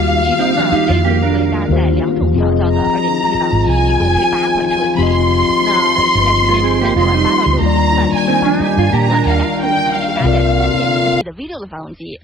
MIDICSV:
0, 0, Header, 1, 7, 480
1, 0, Start_track
1, 0, Tempo, 657174
1, 1721, Time_signature, 4, 2, 24, 8
1, 8189, End_track
2, 0, Start_track
2, 0, Title_t, "Violin section"
2, 0, Program_c, 0, 48
2, 0, Note_on_c, 0, 77, 92
2, 1487, Note_off_c, 0, 77, 0
2, 1986, Note_on_c, 0, 82, 93
2, 2664, Note_off_c, 0, 82, 0
2, 2705, Note_on_c, 0, 80, 102
2, 3413, Note_off_c, 0, 80, 0
2, 3424, Note_on_c, 0, 80, 90
2, 3593, Note_off_c, 0, 80, 0
2, 3621, Note_on_c, 0, 83, 79
2, 3654, Note_off_c, 0, 83, 0
2, 3670, Note_on_c, 0, 84, 120
2, 5093, Note_off_c, 0, 84, 0
2, 5102, Note_on_c, 0, 84, 105
2, 5541, Note_off_c, 0, 84, 0
2, 5572, Note_on_c, 0, 82, 107
2, 5910, Note_off_c, 0, 82, 0
2, 5949, Note_on_c, 0, 80, 95
2, 6289, Note_off_c, 0, 80, 0
2, 6310, Note_on_c, 0, 80, 86
2, 6519, Note_off_c, 0, 80, 0
2, 6540, Note_on_c, 0, 82, 93
2, 6769, Note_off_c, 0, 82, 0
2, 6793, Note_on_c, 0, 77, 80
2, 7015, Note_off_c, 0, 77, 0
2, 7032, Note_on_c, 0, 79, 96
2, 7239, Note_off_c, 0, 79, 0
2, 7264, Note_on_c, 0, 77, 94
2, 8189, Note_off_c, 0, 77, 0
2, 8189, End_track
3, 0, Start_track
3, 0, Title_t, "Tine electric piano"
3, 0, Program_c, 1, 4
3, 0, Control_c, 1, 64, 127
3, 0, Note_on_c, 1, 51, 67
3, 0, Note_on_c, 1, 58, 60
3, 0, Note_on_c, 1, 65, 56
3, 0, Note_on_c, 1, 66, 43
3, 0, Note_on_c, 1, 67, 60
3, 0, Note_on_c, 1, 77, 67
3, 1201, Note_off_c, 1, 51, 0
3, 1207, Note_off_c, 1, 58, 0
3, 1215, Note_off_c, 1, 65, 0
3, 1230, Note_off_c, 1, 77, 0
3, 1232, Note_on_c, 1, 51, 54
3, 1240, Note_on_c, 1, 58, 57
3, 1245, Note_off_c, 1, 67, 0
3, 1247, Note_on_c, 1, 65, 52
3, 1253, Note_on_c, 1, 67, 55
3, 1261, Note_on_c, 1, 72, 64
3, 1698, Note_on_c, 1, 53, 72
3, 1712, Note_on_c, 1, 60, 64
3, 1716, Note_off_c, 1, 51, 0
3, 1718, Note_off_c, 1, 65, 0
3, 1721, Note_off_c, 1, 58, 0
3, 1727, Note_off_c, 1, 67, 0
3, 1727, Note_on_c, 1, 65, 68
3, 1729, Control_c, 1, 64, 0
3, 1731, Note_off_c, 1, 66, 0
3, 1731, Note_off_c, 1, 72, 0
3, 1741, Note_on_c, 1, 68, 69
3, 1756, Note_on_c, 1, 75, 80
3, 1843, Control_c, 1, 64, 127
3, 3600, Note_off_c, 1, 53, 0
3, 3607, Note_off_c, 1, 60, 0
3, 3615, Note_off_c, 1, 65, 0
3, 3616, Note_on_c, 1, 53, 63
3, 3622, Note_off_c, 1, 68, 0
3, 3629, Note_off_c, 1, 75, 0
3, 3630, Note_on_c, 1, 60, 56
3, 3642, Note_on_c, 1, 67, 55
3, 3660, Note_on_c, 1, 65, 53
3, 3672, Note_on_c, 1, 75, 67
3, 5518, Note_off_c, 1, 53, 0
3, 5525, Note_off_c, 1, 60, 0
3, 5531, Note_off_c, 1, 67, 0
3, 5537, Note_on_c, 1, 51, 61
3, 5540, Note_off_c, 1, 65, 0
3, 5546, Note_off_c, 1, 75, 0
3, 5553, Note_on_c, 1, 58, 59
3, 5566, Note_on_c, 1, 65, 54
3, 5570, Control_c, 1, 64, 0
3, 5582, Note_on_c, 1, 55, 60
3, 5595, Note_on_c, 1, 74, 73
3, 5676, Control_c, 1, 64, 127
3, 7437, Note_off_c, 1, 51, 0
3, 7445, Note_off_c, 1, 58, 0
3, 7451, Note_on_c, 1, 48, 64
3, 7452, Note_off_c, 1, 65, 0
3, 7460, Note_off_c, 1, 55, 0
3, 7466, Note_off_c, 1, 74, 0
3, 7470, Note_on_c, 1, 60, 61
3, 7482, Note_on_c, 1, 65, 59
3, 7487, Control_c, 1, 64, 0
3, 7496, Note_on_c, 1, 70, 56
3, 7510, Note_on_c, 1, 74, 67
3, 7629, Control_c, 1, 64, 127
3, 8189, Note_off_c, 1, 48, 0
3, 8189, Note_off_c, 1, 60, 0
3, 8189, Note_off_c, 1, 65, 0
3, 8189, Note_off_c, 1, 70, 0
3, 8189, Note_off_c, 1, 74, 0
3, 8189, End_track
4, 0, Start_track
4, 0, Title_t, "Clean electric guitar"
4, 0, Program_c, 2, 27
4, 0, Note_on_c, 2, 55, 59
4, 0, Note_on_c, 2, 63, 74
4, 141, Note_off_c, 2, 63, 0
4, 143, Note_off_c, 2, 55, 0
4, 285, Note_on_c, 2, 60, 67
4, 289, Note_on_c, 2, 51, 57
4, 406, Note_off_c, 2, 60, 0
4, 408, Note_off_c, 2, 51, 0
4, 414, Note_on_c, 2, 62, 71
4, 420, Note_on_c, 2, 53, 59
4, 517, Note_off_c, 2, 62, 0
4, 520, Note_off_c, 2, 53, 0
4, 525, Note_on_c, 2, 63, 74
4, 532, Note_on_c, 2, 55, 63
4, 646, Note_off_c, 2, 63, 0
4, 650, Note_off_c, 2, 55, 0
4, 653, Note_on_c, 2, 65, 72
4, 757, Note_off_c, 2, 65, 0
4, 763, Note_on_c, 2, 67, 68
4, 768, Note_on_c, 2, 58, 55
4, 885, Note_off_c, 2, 67, 0
4, 888, Note_off_c, 2, 58, 0
4, 895, Note_on_c, 2, 70, 61
4, 900, Note_on_c, 2, 62, 50
4, 1584, Note_off_c, 2, 70, 0
4, 1586, Note_off_c, 2, 62, 0
4, 4738, Note_on_c, 2, 65, 64
4, 4739, Note_on_c, 2, 56, 55
4, 4838, Note_off_c, 2, 65, 0
4, 4840, Note_off_c, 2, 56, 0
4, 4848, Note_on_c, 2, 60, 62
4, 4848, Note_on_c, 2, 68, 66
4, 4966, Note_off_c, 2, 68, 0
4, 4968, Note_off_c, 2, 60, 0
4, 4976, Note_on_c, 2, 58, 62
4, 4977, Note_on_c, 2, 67, 74
4, 5077, Note_off_c, 2, 67, 0
4, 5078, Note_off_c, 2, 58, 0
4, 5088, Note_on_c, 2, 65, 69
4, 5094, Note_on_c, 2, 56, 58
4, 5207, Note_off_c, 2, 65, 0
4, 5211, Note_off_c, 2, 56, 0
4, 5216, Note_on_c, 2, 63, 64
4, 5223, Note_on_c, 2, 55, 59
4, 5545, Note_off_c, 2, 63, 0
4, 5549, Note_off_c, 2, 55, 0
4, 6043, Note_on_c, 2, 60, 70
4, 6050, Note_on_c, 2, 51, 58
4, 6164, Note_off_c, 2, 60, 0
4, 6168, Note_off_c, 2, 51, 0
4, 6172, Note_on_c, 2, 62, 73
4, 6176, Note_on_c, 2, 53, 60
4, 6275, Note_off_c, 2, 62, 0
4, 6277, Note_off_c, 2, 53, 0
4, 6284, Note_on_c, 2, 63, 77
4, 6289, Note_on_c, 2, 55, 65
4, 6404, Note_off_c, 2, 63, 0
4, 6407, Note_off_c, 2, 55, 0
4, 6416, Note_on_c, 2, 65, 82
4, 6517, Note_off_c, 2, 65, 0
4, 6520, Note_on_c, 2, 67, 72
4, 6526, Note_on_c, 2, 58, 59
4, 6643, Note_off_c, 2, 67, 0
4, 6646, Note_off_c, 2, 58, 0
4, 6655, Note_on_c, 2, 70, 67
4, 6660, Note_on_c, 2, 62, 54
4, 7342, Note_off_c, 2, 70, 0
4, 7344, Note_off_c, 2, 62, 0
4, 8189, End_track
5, 0, Start_track
5, 0, Title_t, "French horn section"
5, 0, Program_c, 3, 60
5, 1715, Note_on_c, 3, 53, 60
5, 1719, Note_on_c, 3, 51, 72
5, 1719, Note_on_c, 3, 65, 66
5, 5527, Note_off_c, 3, 53, 0
5, 5529, Note_off_c, 3, 65, 0
5, 5557, Note_on_c, 3, 58, 61
5, 5560, Note_on_c, 3, 62, 70
5, 7448, Note_off_c, 3, 51, 0
5, 7457, Note_off_c, 3, 58, 0
5, 7459, Note_off_c, 3, 62, 0
5, 7483, Note_on_c, 3, 58, 65
5, 7483, Note_on_c, 3, 60, 64
5, 7483, Note_on_c, 3, 65, 82
5, 7486, Note_on_c, 3, 50, 69
5, 8189, Note_off_c, 3, 50, 0
5, 8189, Note_off_c, 3, 58, 0
5, 8189, Note_off_c, 3, 60, 0
5, 8189, Note_off_c, 3, 65, 0
5, 8189, End_track
6, 0, Start_track
6, 0, Title_t, "Fingered electric bass"
6, 0, Program_c, 4, 33
6, 0, Note_on_c, 4, 39, 97
6, 209, Note_off_c, 4, 39, 0
6, 652, Note_on_c, 4, 41, 85
6, 1213, Note_off_c, 4, 41, 0
6, 1238, Note_on_c, 4, 39, 80
6, 1445, Note_off_c, 4, 39, 0
6, 1614, Note_on_c, 4, 40, 72
6, 1707, Note_off_c, 4, 40, 0
6, 1718, Note_on_c, 4, 29, 94
6, 2036, Note_off_c, 4, 29, 0
6, 2574, Note_on_c, 4, 32, 92
6, 2667, Note_off_c, 4, 32, 0
6, 2683, Note_on_c, 4, 36, 86
6, 2888, Note_off_c, 4, 36, 0
6, 2921, Note_on_c, 4, 29, 81
6, 3032, Note_off_c, 4, 29, 0
6, 3639, Note_on_c, 4, 29, 101
6, 3957, Note_off_c, 4, 29, 0
6, 4492, Note_on_c, 4, 31, 86
6, 5052, Note_off_c, 4, 31, 0
6, 5082, Note_on_c, 4, 29, 89
6, 5286, Note_off_c, 4, 29, 0
6, 5450, Note_on_c, 4, 38, 77
6, 5544, Note_off_c, 4, 38, 0
6, 5558, Note_on_c, 4, 39, 96
6, 5875, Note_off_c, 4, 39, 0
6, 6408, Note_on_c, 4, 43, 89
6, 6503, Note_off_c, 4, 43, 0
6, 6520, Note_on_c, 4, 46, 93
6, 6725, Note_off_c, 4, 46, 0
6, 6760, Note_on_c, 4, 39, 86
6, 6870, Note_off_c, 4, 39, 0
6, 7479, Note_on_c, 4, 36, 99
6, 7795, Note_off_c, 4, 36, 0
6, 8189, End_track
7, 0, Start_track
7, 0, Title_t, "Muted fingered electric bass strokes"
7, 524, Note_on_c, 9, 29, 44
7, 597, Note_off_c, 9, 29, 0
7, 2090, Note_on_c, 9, 29, 43
7, 2164, Note_off_c, 9, 29, 0
7, 2441, Note_on_c, 9, 29, 48
7, 2514, Note_off_c, 9, 29, 0
7, 4012, Note_on_c, 9, 29, 43
7, 4085, Note_off_c, 9, 29, 0
7, 4367, Note_on_c, 9, 29, 46
7, 4440, Note_off_c, 9, 29, 0
7, 5931, Note_on_c, 9, 29, 43
7, 6004, Note_off_c, 9, 29, 0
7, 6280, Note_on_c, 9, 29, 45
7, 6353, Note_off_c, 9, 29, 0
7, 7847, Note_on_c, 9, 29, 44
7, 7920, Note_off_c, 9, 29, 0
7, 8189, End_track
0, 0, End_of_file